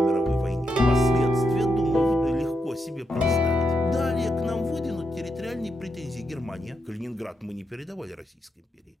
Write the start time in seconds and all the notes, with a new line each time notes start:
Already playing: E4 G4 B4
0.26 B1
0.68 F#4 A4
0.76 B1 B2 E4 G4
1.94 E4 G4 B4
3.10 E2
3.15 B2
3.20 E2 E3 B3 E4
3.25 G3
3.31 B3